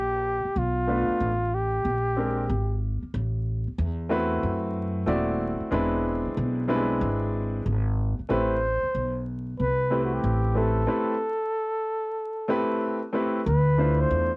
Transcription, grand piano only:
0.87 1.28 A3 medium
0.87 1.28 B3 medium
0.87 1.29 D4 medium
0.87 1.29 F4 medium
0.87 1.29 B4 medium
2.16 2.42 G#3 medium
2.16 2.42 C4 medium
2.16 2.43 D4 medium
2.16 2.43 G4 medium
2.16 2.43 A#4 medium
4.09 5.02 A3 medium
4.09 5.03 C4 medium
4.09 5.03 E4 medium
4.09 5.03 F#4 medium
4.09 5.03 B4 medium
5.06 5.71 A3 medium
5.06 5.70 C4 medium
5.06 5.71 E4 medium
5.06 5.72 F#4 medium
5.06 5.72 D5 medium
5.71 6.64 G#3 medium
5.71 6.64 C4 medium
5.71 6.64 D4 medium
5.71 6.64 E4 medium
5.71 6.65 B4 medium
6.68 6.77 G3 medium
6.68 7.61 C4 medium
6.68 7.61 D4 medium
6.68 7.61 E4 medium
6.68 7.62 B4 medium
6.74 7.64 G#3 medium
8.29 8.55 A3 medium
8.29 8.55 C4 medium
8.29 8.55 E4 medium
8.29 8.56 G4 medium
8.29 8.56 B4 medium
9.90 10.53 A3 medium
9.90 10.54 C4 medium
9.90 10.54 E4 medium
9.90 10.55 G4 medium
9.90 10.55 B4 medium
10.55 10.81 A3 medium
10.55 10.81 C4 medium
10.55 10.81 E4 medium
10.55 10.82 G4 medium
10.55 10.82 B4 medium
10.87 11.13 A3 medium
10.87 11.13 C4 medium
10.87 11.13 E4 medium
10.87 11.14 G4 medium
10.87 11.14 B4 medium
12.48 12.98 A3 medium
12.48 12.98 C4 medium
12.48 12.98 E4 medium
12.48 12.99 G4 medium
12.48 12.99 B4 medium
13.13 13.39 A3 medium
13.13 13.39 C4 medium
13.13 13.39 E4 medium
13.13 13.40 G4 medium
13.13 13.40 B4 medium
13.78 14.37 A3 medium
13.78 14.37 D4 medium
13.78 14.37 E4 medium
13.78 14.37 F4 medium
13.78 14.37 C5 medium

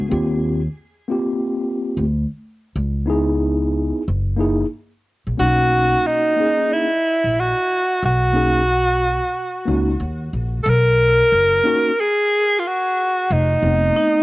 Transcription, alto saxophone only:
5.40 6.08 F#4 loud
6.06 6.74 D#4 medium
6.73 7.41 E4 loud
7.40 8.04 F#4 medium
8.05 9.98 F#4 loud
10.63 10.71 A4 medium
10.70 12.02 A#4 loud
12.00 12.61 G#4 loud
12.59 12.69 F4 medium
12.67 13.34 F#4 medium
13.32 14.22 D#4 medium

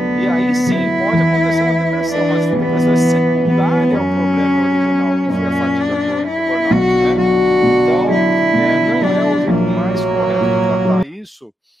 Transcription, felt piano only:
0.00 1.10 D2 medium
0.00 0.64 D3 soft
0.00 0.65 F#3 soft
0.00 0.64 B3 soft
0.66 1.12 D3 soft
0.66 1.12 F#3 soft
0.66 1.12 B3 soft
1.13 3.86 E2 medium
2.53 3.42 E3 soft
2.53 3.42 G3 soft
2.53 3.42 B3 medium
3.45 3.90 E3 soft
3.45 3.90 G3 soft
3.45 3.90 B3 soft
3.91 5.26 F#2 medium
5.30 6.65 F#2 medium
6.70 9.43 B1 medium
6.70 7.61 B2 medium
7.17 8.07 F#3 medium
7.63 8.52 B2 soft
8.08 9.00 F#3 medium
8.54 9.44 B2 medium
9.01 9.46 F#3 medium
9.48 11.03 A#1 medium
9.48 10.39 A#2 medium
9.95 10.84 F#3 medium
10.41 11.03 A#2 medium
10.85 11.03 F#3 medium

